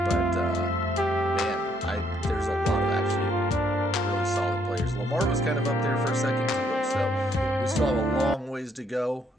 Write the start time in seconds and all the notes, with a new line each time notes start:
Already playing: F4 E5
0.10 F2 C3 G3 A3 C4 F4 A4 E5 C6, kick, closed hi-hat
0.16 E5
0.55 closed hi-hat
0.96 G4, closed hi-hat
1.39 clap, closed hi-hat
1.81 E2, closed hi-hat
2.23 G4, kick, closed hi-hat
2.64 G2 F3 A#3 D4 A4 A#4 A5 C6, kick, closed hi-hat
2.69 F4 C5
3.10 closed hi-hat
3.31 F4
3.51 D4, kick, closed hi-hat
3.94 F4, clap, closed hi-hat
4.36 closed hi-hat
4.77 B2, kick, closed hi-hat
5.20 A#2 D3 G3 C4 G4 D5 G5, kick, closed hi-hat
5.24 D4 F4
5.65 A#3, closed hi-hat
6.07 C4, closed hi-hat
6.49 clap, closed hi-hat
6.91 G2, closed hi-hat
7.32 C4, kick, closed hi-hat
7.72 A3 E4
7.76 D2 C3 F3 A3 C4 D4 E4 F4 E5, kick, closed hi-hat
7.81 F4
8.20 closed hi-hat